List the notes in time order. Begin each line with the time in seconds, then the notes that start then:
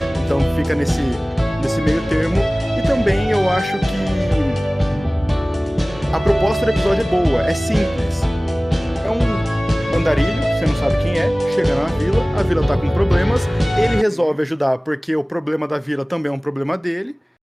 Already playing: E2 B2 E3 B3 E4 G4 C#5 E5
0.15 E2 B3 E4 G4 B4 D5, closed hi-hat, floor tom
0.27 closed hi-hat
0.39 E2 E3 B3 E4 G4 E5, kick, closed hi-hat
0.64 B3 E4 G4 A4, closed hi-hat
0.88 E3 B3 E4 G4 F#5, kick, snare, closed hi-hat
1.01 floor tom
1.12 B3 E4 G4 A4, closed hi-hat
1.37 A1 A2 E3 A3 C#4 E4 A4 C#5 E5, kick, closed hi-hat
1.62 C#4 E4 A4 C#5 G5, closed hi-hat
1.86 A2 E3 A3 C#4 E4 A4 E5, kick, snare, closed hi-hat
2.10 A1 A3 C#4 E4 A4 B4, closed hi-hat, floor tom
2.23 snare, closed hi-hat
2.35 A1 A3 C#4 E4 A4 E5, kick, closed hi-hat
2.60 C#4 E4 A4 E5 G5, closed hi-hat
2.84 A2 E3 A3 C#4 E4 A4 F#5, kick, snare, closed hi-hat
2.97 floor tom
3.08 G1 G2 D3 G3 B3 D4 G4 D5 F#5, kick, closed hi-hat
3.32 G2 D3 G3 B3 D4 G4 G5, closed hi-hat
3.58 B3 D4 G4 D5, closed hi-hat
3.81 G2 D3 G3 B3 D4 G4 B4 E5, kick, snare, closed hi-hat
4.05 G1 G3 B3 D4 G4 C#5 D5, closed hi-hat, floor tom
4.19 snare
4.30 G1 G3 B3 D4 G4 A4, kick, closed hi-hat
4.56 B3 D4 G4 D5, closed hi-hat
4.79 G2 D3 G3 B3 D4 G4 D5, kick, snare
4.92 high tom
5.04 G3 B3 D4 G4 E5, mid tom
5.17 floor tom
5.29 D2 A2 D3 F#3 A3 D4 F#4 D5, kick, closed hi-hat
5.54 A3 D4 F#4 D5, closed hi-hat
5.66 closed hi-hat
5.78 D3 F#3 A3 D4 F#4 C#5, kick, snare, closed hi-hat
6.02 D2 A3 D4 F#4 D5 E5, closed hi-hat, floor tom
6.27 D2 F#3 A3 D4 F#4 D5, kick, closed hi-hat
6.52 A3 D4 F#4 D5, closed hi-hat
6.76 D3 F#3 A3 D4 F#4 D5, kick, snare, closed hi-hat
6.88 floor tom
7.00 A3 D4 F#4 D5, closed hi-hat
7.25 E2 B2 E3 B3 E4 G4 E5, kick, closed hi-hat
7.49 B3 E4 G4 E5, closed hi-hat
7.73 E3 B3 E4 G4 C#5 E5, kick, snare, closed hi-hat
7.97 E2 B3 E4 G4 B4 D5, closed hi-hat, floor tom
8.10 closed hi-hat
8.22 E2 E3 B3 E4 G4 A4, kick, closed hi-hat
8.47 B3 E4 G4 E5, closed hi-hat
8.71 E3 B3 E4 G4 C#5, kick, snare, closed hi-hat
8.84 floor tom
8.95 B3 E4 G4 E5, closed hi-hat
9.20 A1 A2 E3 A3 C#4 E4 A4 C#5 E5, kick, closed hi-hat
9.44 C#4 E4 A4 C#5 G5, closed hi-hat
9.68 A2 E3 A3 C#4 E4 A4 E5, kick, snare, closed hi-hat
9.93 A1 A3 C#4 E4 A4 E5, closed hi-hat, floor tom
10.16 A1 A3 C#4 E4 A4 E5, kick, closed hi-hat
10.41 C#4 E4 A4 B4 E5, closed hi-hat
10.66 A2 E3 A3 C#4 E4 A4 D5 E5, kick, snare, closed hi-hat
10.78 floor tom
10.90 G1 G2 D3 G3 B3 D4 G4 D5, kick, closed hi-hat
11.15 G2 D3 G3 B3 D4 G4 B4, closed hi-hat
11.39 B3 D4 G4 D5, closed hi-hat
11.52 closed hi-hat
11.64 G2 D3 G3 B3 D4 G4 E5, kick, snare, closed hi-hat
11.88 G1 G3 B3 D4 G4 A4 D5, closed hi-hat, floor tom
12.00 closed hi-hat
12.12 F#1 C#3 F#3 A3 C#4 F#4 C#5, kick, closed hi-hat
12.38 A3 C#4 F#4 C#5, closed hi-hat, floor tom
12.61 F#2 C#3 F#3 A3 C#4 F#4 B4, kick, high tom
12.74 mid tom
12.86 F#3 A3 C#4 F#4 C#5, mid tom
12.99 floor tom
13.11 F#1 F#2 C#3 F#3 A3 C#4 F#4 A4, kick, crash
13.35 F#3 A3 C#4 F#4 B4, closed hi-hat
13.47 A1
13.60 F#2 C#3 F#3 A3 C#4 F#4 B4 F#5, kick, snare, closed hi-hat
13.84 F#3 A3 C#4 F#4 B4, closed hi-hat, floor tom
13.97 snare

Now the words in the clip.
Então fica nesse, nesse meio termo. E também eu acho que a proposta do episódio é boa, é simples. É um andarilho, que você não sabe quem é, chega na vila, a vila tá com problemas, ele resolve ajudar porque o problema da vila também é um problema dele.